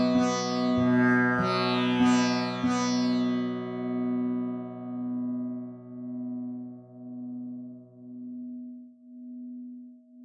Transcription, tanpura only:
Already playing: B2 F#3 B3
0.15 B3
0.77 B2
1.38 F#3
2.00 B3
2.63 B3

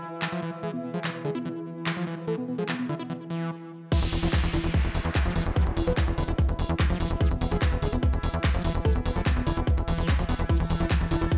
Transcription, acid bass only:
0.22 E3
0.32 F3
0.43 E3
0.63 E3
0.94 F3
1.04 E3
1.25 D3
1.35 E4
1.45 E3
1.86 E3
1.97 F3
2.07 E3
2.27 E3
2.58 F3
2.69 E3
2.89 D3
2.99 E4
3.10 E3
3.30 E3
3.92 E3
4.23 F3
4.33 E3
4.53 D3
4.64 E4
4.74 E3
5.15 E3
5.25 F3
5.36 E3
5.56 E3
5.87 F3
5.97 E3
6.18 D3
6.28 E4
6.38 E3
6.80 E3
6.90 F3
7.00 E3
7.21 E3
7.51 F3
7.62 E3
7.82 D3
7.93 E4
8.03 E3
8.44 E3
8.54 F3
8.64 E3
8.85 E3
9.16 F3
9.26 E3
9.47 D3
9.57 E4
9.67 E3
9.88 E3
10.08 E4
10.19 F3
10.29 B3
10.39 E3
10.49 E3
10.80 F3
10.91 E3
11.11 D3
11.21 E4
11.32 E3

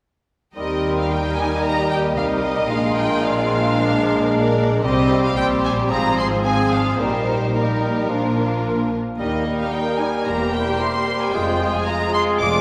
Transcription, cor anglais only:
0.56 A#4
4.84 G4
5.37 G4
5.92 G#4
6.46 G#4
7.00 A#4
7.55 A#4
8.10 A#4
9.19 A#4
9.46 A#4
9.73 A#4
9.99 A#4
10.26 A#4
10.52 A#4
10.79 A#4
11.07 A#4
11.34 G#4
11.60 G#4
11.86 G#4
12.13 G#4
12.41 G#4

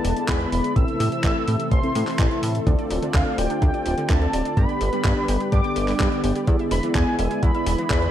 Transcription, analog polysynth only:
Already playing: B3 E4 G#4 D5
0.16 B3 E4 G#4 D5
0.28 B3 E4 G#4 D5
0.52 B3 E4 G#4 D5
0.76 E4
1.12 C4 E4 A4 E5
1.47 C4 E4 A4 E5
1.83 C4 E4 A4 E5
1.95 C4 E4 A4 E5
2.31 C4 E4 A4 E5
2.67 C4 F4 A4 D5
3.02 C4 F4 A4 D5
3.38 C4 F4 A4 D5
3.74 C4 F4 A4 D5
3.98 C4 F4 A4 D5
4.09 C4 F4 A4 D5
4.33 C4 F4 A4 D5
4.57 B3 D4 G4 D5
4.93 B3 D4 G4 D5
5.28 D4 D5
5.64 B3 D4 G4 D5
5.88 B3 D4 G4 D5
6.00 B3 D4 G4 D5
6.24 B3 D4 G4 D5
6.47 B3 E4 G#4 D5
6.83 B3 E4 G#4 D5
7.19 B3 G#4 D5
7.55 B3 E4 G#4 D5
7.79 B3 E4 G#4 D5
7.90 B3 E4 G#4 D5

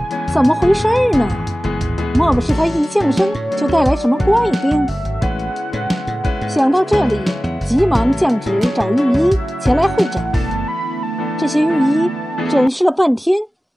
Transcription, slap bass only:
0.28 E2
0.62 E1
0.79 E2
1.13 E1
1.30 G#1
1.64 F#1
1.81 G#1
2.15 G#1
2.32 E1
2.49 A1
3.01 A2
3.18 muted slap bass stroke
3.35 A2
3.69 D2
4.20 A1
4.71 B1
4.88 F#1
5.05 G#1
5.22 A1
5.73 A2
5.90 muted slap bass stroke
6.07 A2
6.41 G#2
6.92 C#2
7.44 E2
7.61 F#1
7.78 G#1
7.95 A1
8.46 A2
8.63 muted slap bass stroke
8.80 A2
9.14 C#2
9.66 F#1
10.16 A1
10.34 E1
10.50 F#1

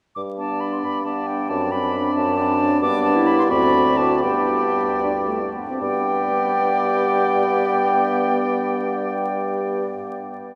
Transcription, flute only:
0.15 D6
0.38 A5
0.60 B5
0.73 C6
0.82 B5
1.04 A5
1.27 G5
1.49 A5
1.71 B5
2.15 A5
2.81 D6
3.04 A5
3.26 B5
3.39 C6
3.49 B5
3.97 A5
4.22 G5
5.81 G5

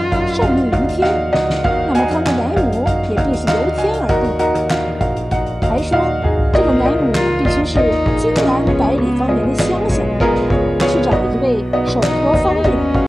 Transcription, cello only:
Already playing: F4
7.14 F4
7.45 F4
7.75 D#4
8.36 C#4
8.98 B3
9.28 G#3
12.05 D#4
12.65 C#4

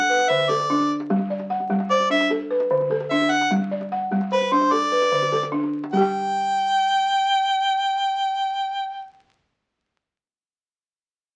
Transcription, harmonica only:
Already playing: F#5
0.28 E5
0.49 D5
1.90 D5
2.11 E5
3.10 E5
3.31 F#5
4.33 B4
4.52 C5
4.72 D5
5.93 G5

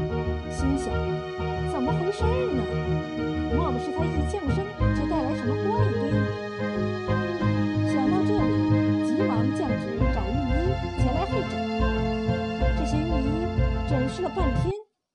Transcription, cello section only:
0.10 D#2
0.26 D#2
0.42 D#2
0.59 D#2
0.75 D#2
0.91 D#2
1.07 D#2
1.39 D#2
1.55 D#2
1.88 D#2
2.21 D#2
2.36 D#2
2.52 D#2
2.69 D#2
2.85 D#2
3.02 D#2
3.18 D#2
3.35 D#2
3.50 D#2
3.66 D#2
3.98 D#2
4.15 D#2
4.47 D#2
4.80 G#2
4.96 G#2
5.12 G#2
5.28 G#2
5.44 G#2
5.61 G#2
5.77 G#2
5.93 G#2
6.09 G#2
6.26 G#2
6.58 G#2
6.75 G#2
7.08 G#2
7.41 G#2
7.56 G#2
7.73 G#2
7.89 G#2
8.06 G#2
8.22 G#2
8.38 G#2
8.54 G#2
8.71 G#2
8.86 G#2
9.19 G#2
9.36 G#2
9.68 G#2
10.00 F2
10.17 F2
10.33 F2
10.49 F2
10.66 F2
10.82 F2
10.98 F2
11.15 F2
11.30 F2
11.47 F2
11.79 F2
11.95 F2
12.27 F2
12.60 F2
12.76 F2
12.93 F2
13.09 F2
13.25 F2
13.42 F2
13.57 F2
13.74 F2
13.90 F2
14.06 F2
14.39 F2
14.55 F2

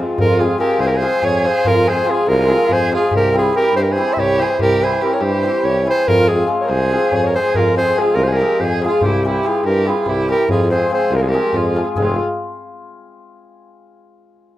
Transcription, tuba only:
0.19 F2
0.79 C2
1.23 F2
1.66 F2
2.27 C2
2.69 F2
3.13 C2
3.74 G2
4.17 C2
4.60 C2
5.21 G2
5.64 C2
6.07 F2
6.69 C2
7.12 F2
7.55 F2
8.16 C2
8.60 F2
9.02 C2
9.64 G2
10.06 C2
10.49 F2
11.10 C2
11.53 F2
11.96 F1

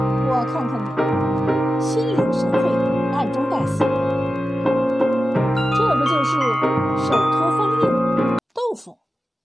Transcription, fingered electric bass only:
Already playing: C2
1.12 G1
2.18 A#1
2.89 A#1
3.59 G#1
4.30 A#1
5.36 C2
6.77 G1
7.83 A#1

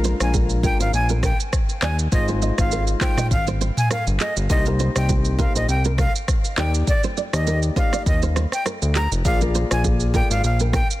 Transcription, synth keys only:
Already playing: G#3 D4 F4 A#4
0.20 G#3 D4 F4 A#4
0.63 G#3 D4 F4 A#4
2.12 G#3 D#4 F4 C5
2.58 G#3 D#4 F4 C5
3.01 G#3 D#4 F4 C5
4.49 A#3 D#4 G4 C5
4.95 A#3 D#4 G4 C5
5.38 A#3 D#4 G4 C5
6.57 A#3 D#4 G4 D5
7.33 A#3 D#4 G4 D5
7.76 A#3 D#4 G4 D5
9.25 A#3 F4 G#4 D5
9.71 A#3 F4 G#4 D5
10.14 A#3 F4 G#4 D5

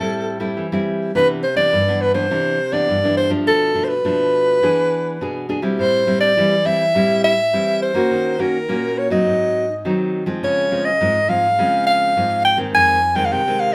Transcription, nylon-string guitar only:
0.00 A2 G3 C4 E4
0.40 G3 C4 E4
0.57 E3
0.72 G3 C4 E4
1.15 C3 E3 B3 D4
1.56 E3 B3 D4
1.73 G2
1.88 E3 B3 D4
2.14 E3 B3 D4
2.31 C3 E3 B3 D4
2.72 E3 B3 D4
2.89 G2
3.04 E3 B3 D4
3.30 F3 A3 D4
3.47 B2
3.74 F3 A3 D4
4.05 B2 F3 A3 D4
4.63 E3 B3 D4 G#4
5.21 B2 B3 D4 G#4
5.49 B3 D4 G#4
5.62 G3 C4 E4
5.79 A2
6.07 G3 C4 E4
6.37 E3 G3 C4 E4
6.65 G3 C4 E4
6.95 A2 G3 C4 E4
7.53 E3 G3 C4 E4
7.94 A#3 C#4 F#4
8.11 D#3
8.39 A#3 C#4 F#4
8.69 A#2 A#3 C#4 F#4
9.10 F#3 C4 D#4
9.27 G#2
9.85 D#3 F#3 C4 D#4
10.26 F3 G#3 C4
10.43 C#3
10.71 F3 G#3 C4
11.01 G#2 F3 G#3 C4
11.29 F3 G#3 C4
11.59 C#3 F3 G#3 C4
12.17 G#2 F3 G#3 C4
12.57 D#3 G#3 C4
12.74 F2
13.15 D#3 G#3 C4
13.32 C3
13.47 D#3 G#3 C4

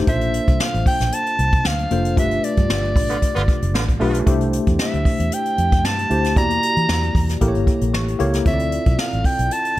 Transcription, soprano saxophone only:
0.09 E5
0.61 F5
0.87 G5
1.14 A5
1.67 F5
2.19 E5
2.44 D5
4.81 E5
5.34 G5
5.85 A5
6.38 A#5
8.47 E5
8.99 F5
9.26 G5
9.52 A5

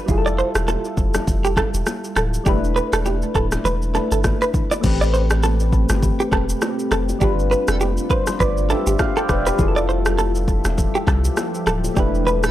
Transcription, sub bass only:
0.08 F1
0.55 E1
0.97 F1
1.27 F1
1.74 E1
2.16 D1
2.46 E1
2.93 E1
3.35 D1
3.65 E1
4.12 G1
4.84 A1
5.90 G1
6.32 E1
6.92 F1
7.21 G1
7.68 F1
8.40 G1
8.87 G1
9.29 E1
9.59 F1
10.65 E1
11.07 C2
11.67 D1
11.97 E1
12.43 D1

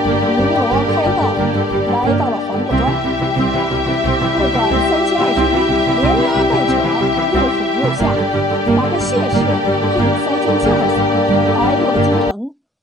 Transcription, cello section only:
0.04 G2
0.21 G2
0.38 G2
0.55 G2
0.71 G2
0.87 G2
1.04 G2
1.21 G2
1.36 G2
1.54 G2
1.71 G2
1.86 G2
2.03 G2
2.54 G2
2.70 C3
2.87 C3
3.03 C3
3.19 C3
3.36 C3
3.53 C3
3.70 C3
3.86 C3
4.04 C3
4.20 C3
4.37 C3
4.54 C3
4.70 C3
5.19 C3
5.36 C3
5.53 C3
5.69 C3
5.86 C3
6.03 C3
6.18 C3
6.36 C3
6.52 C3
6.68 C3
6.84 C3
7.01 C3
7.17 C3
7.34 C3
7.84 C3
8.00 G2
8.17 G2
8.33 G2
8.50 G2
8.66 G2
8.83 G2
8.99 G2
9.15 G2
9.32 G2
9.49 G2
9.66 G2
9.83 G2
9.98 G2
10.47 G2
10.64 G2
10.80 G2
10.96 G2
11.13 G2
11.29 G2
11.46 G2
11.62 G2
11.79 G2
11.96 G2
12.13 G2

